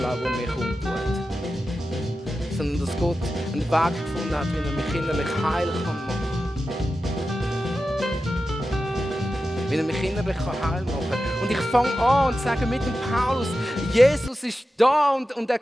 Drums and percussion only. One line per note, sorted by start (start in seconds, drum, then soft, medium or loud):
0.00 shekere soft
0.10 closed hi-hat medium
0.10 shekere medium
0.22 closed hi-hat soft
0.22 shekere soft
0.33 snare medium
0.33 closed hi-hat medium
0.33 shekere medium
0.47 kick medium
0.47 snare medium
0.47 closed hi-hat soft
0.47 shekere soft
0.57 closed hi-hat medium
0.57 shekere loud
0.71 kick medium
0.71 shekere soft
0.81 kick medium
0.81 closed hi-hat medium
0.81 shekere medium
0.95 snare medium
0.95 shekere soft
1.06 kick loud
1.06 closed hi-hat medium
1.06 shekere medium
1.19 closed hi-hat soft
1.19 shekere soft
1.30 kick medium
1.30 snare medium
1.30 closed hi-hat medium
1.30 shekere medium
1.43 snare medium
1.43 shekere soft
1.54 closed hi-hat medium
1.54 shekere medium
1.67 kick medium
1.67 snare medium
1.67 shekere soft
1.78 open hi-hat medium
1.78 shekere medium
1.91 snare medium
1.91 shekere soft
2.02 closed hi-hat medium
2.02 shekere medium
2.18 shekere soft
2.26 snare medium
2.26 closed hi-hat medium
2.26 shekere medium
2.39 kick medium
2.39 snare medium
2.39 shekere soft
2.51 closed hi-hat medium
2.51 shekere medium
2.63 kick medium
2.63 shekere soft
2.74 kick medium
2.74 closed hi-hat medium
2.74 shekere medium
2.88 snare medium
2.88 shekere soft
2.98 kick medium
2.98 closed hi-hat medium
2.98 shekere medium
3.11 snare soft
3.11 closed hi-hat soft
3.11 shekere soft
3.22 kick medium
3.22 snare medium
3.22 closed hi-hat medium
3.22 shekere medium
3.34 snare medium
3.34 closed hi-hat soft
3.34 shekere soft
3.45 closed hi-hat medium
3.45 shekere medium
3.58 kick medium
3.58 snare medium
3.58 shekere soft
3.70 open hi-hat medium
3.70 shekere medium
3.83 snare medium
3.83 shekere soft
3.93 closed hi-hat medium
3.93 shekere medium
4.05 closed hi-hat soft
4.05 shekere soft
4.16 snare medium
4.16 closed hi-hat medium
4.16 shekere medium
4.29 kick medium
4.29 snare medium
4.29 closed hi-hat soft
4.29 shekere soft
4.41 closed hi-hat medium
4.41 shekere medium
4.53 kick medium
4.53 closed hi-hat soft
4.53 shekere soft
4.64 kick medium
4.64 closed hi-hat medium
4.64 shekere medium
4.77 snare medium
4.77 closed hi-hat soft
4.77 shekere soft
4.88 kick medium
4.88 closed hi-hat medium
4.88 shekere medium
5.02 snare soft
5.02 closed hi-hat soft
5.02 shekere soft
5.12 kick medium
5.12 snare medium
5.12 closed hi-hat medium
5.12 shekere medium
5.25 snare medium
5.25 shekere soft
5.36 closed hi-hat medium
5.36 shekere medium
5.49 kick medium
5.49 snare medium
5.49 closed hi-hat soft
5.49 shekere soft
5.60 snare soft
5.60 open hi-hat medium
5.60 shekere medium
5.73 snare medium
5.73 closed hi-hat soft
5.73 shekere soft
5.85 snare soft
5.85 closed hi-hat medium
5.85 shekere medium
5.98 closed hi-hat soft
5.98 shekere soft
6.08 snare medium
6.08 closed hi-hat medium
6.08 shekere medium
6.21 kick medium
6.21 snare medium
6.21 closed hi-hat soft
6.21 shekere soft
6.32 closed hi-hat medium
6.32 shekere loud
6.45 kick medium
6.45 shekere soft
6.56 kick medium
6.56 closed hi-hat medium
6.56 shekere medium
6.70 snare medium
6.70 shekere soft
6.80 kick loud
6.80 closed hi-hat medium
6.80 shekere medium
6.93 closed hi-hat soft
6.93 shekere soft
7.04 kick medium
7.04 snare medium
7.04 closed hi-hat medium
7.04 shekere medium
7.16 snare medium
7.16 closed hi-hat soft
7.16 shekere soft
7.28 closed hi-hat medium
7.28 shekere loud
7.40 kick medium
7.40 snare medium
7.40 shekere soft
7.51 snare soft
7.51 open hi-hat medium
7.51 shekere medium
7.64 snare medium
7.64 shekere soft
7.74 closed hi-hat medium
7.74 shekere medium
7.87 closed hi-hat soft
7.87 shekere soft
7.98 snare medium
7.98 closed hi-hat medium
7.98 shekere medium
8.12 kick medium
8.12 snare medium
8.12 closed hi-hat soft
8.12 shekere soft
8.23 closed hi-hat medium
8.23 shekere loud
8.36 kick medium
8.36 closed hi-hat soft
8.36 shekere soft
8.47 kick medium
8.47 closed hi-hat medium
8.47 shekere medium
8.61 snare medium
8.61 closed hi-hat soft
8.61 shekere soft
8.71 kick loud
8.71 closed hi-hat medium
8.71 shekere medium
8.84 snare soft
8.84 closed hi-hat soft
8.84 shekere soft
8.95 kick medium
8.95 snare medium
8.95 closed hi-hat medium
8.95 shekere medium
9.08 snare medium
9.08 shekere soft
9.19 closed hi-hat medium
9.19 shekere medium
9.32 kick medium
9.32 snare medium
9.32 closed hi-hat soft
9.32 shekere soft
9.43 open hi-hat medium
9.43 shekere medium
9.56 snare medium
9.56 closed hi-hat soft
9.56 shekere soft
9.67 closed hi-hat medium
9.67 shekere medium
9.80 closed hi-hat soft
9.80 shekere soft
9.91 snare medium
9.91 closed hi-hat soft
9.91 shekere medium
10.04 kick medium
10.04 snare medium
10.04 closed hi-hat soft
10.04 shekere soft
10.15 closed hi-hat medium
10.15 shekere loud
10.28 kick medium
10.28 shekere soft
10.39 kick medium
10.39 snare soft
10.39 closed hi-hat soft
10.39 shekere medium
10.52 snare medium
10.52 shekere soft
10.63 kick medium
10.63 closed hi-hat medium
10.63 shekere medium
10.76 closed hi-hat soft
10.76 shekere soft
10.87 kick medium
10.87 snare medium
10.87 closed hi-hat medium
10.87 shekere medium
11.00 snare medium
11.00 closed hi-hat soft
11.00 shekere soft
11.11 snare soft
11.11 closed hi-hat medium
11.11 shekere medium
11.24 kick medium
11.24 snare medium
11.24 shekere soft
11.35 snare soft
11.35 open hi-hat medium
11.35 shekere medium
11.49 snare medium
11.49 shekere soft
11.60 closed hi-hat medium
11.60 shekere medium
11.73 closed hi-hat soft
11.73 shekere soft
11.84 snare medium
11.84 closed hi-hat medium
11.84 shekere medium
11.97 kick medium
11.97 snare medium
11.97 closed hi-hat soft
11.97 shekere soft
12.09 snare soft
12.09 closed hi-hat medium
12.09 shekere loud
12.21 kick medium
12.21 closed hi-hat soft
12.21 shekere soft
12.32 kick medium
12.32 snare soft
12.32 closed hi-hat medium
12.32 shekere medium
12.45 snare medium
12.45 closed hi-hat soft
12.45 shekere soft
12.56 kick medium
12.56 closed hi-hat medium
12.56 shekere medium
12.70 closed hi-hat soft
12.70 shekere soft
12.80 kick medium
12.80 snare medium
12.80 closed hi-hat medium
12.80 shekere medium
12.94 snare medium
12.94 shekere soft
13.04 closed hi-hat medium
13.04 shekere medium
13.16 kick medium
13.16 snare medium
13.16 closed hi-hat soft
13.16 shekere soft
13.28 snare soft
13.28 open hi-hat medium
13.28 shekere medium
13.41 snare medium
13.41 closed hi-hat soft
13.41 shekere soft
13.52 snare soft
13.52 closed hi-hat medium
13.52 shekere medium
13.65 closed hi-hat soft
13.65 shekere soft
13.76 snare medium
13.76 closed hi-hat medium
13.76 shekere medium
13.89 kick medium
13.89 snare medium
13.89 closed hi-hat soft
13.89 shekere soft
14.00 closed hi-hat medium
14.00 shekere medium
14.13 kick medium
14.13 shekere soft
14.24 kick medium
14.24 snare soft
14.24 closed hi-hat soft
14.24 shekere medium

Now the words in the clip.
Leben und mich umtut. Sondern dass Gott einen Weg gefunden hat, wie er mich innerlich heil machen kann. Wenn er mich innerlich heil machen kann. Und ich fange an und sage mit dem Paulus, Jesus ist da und, und er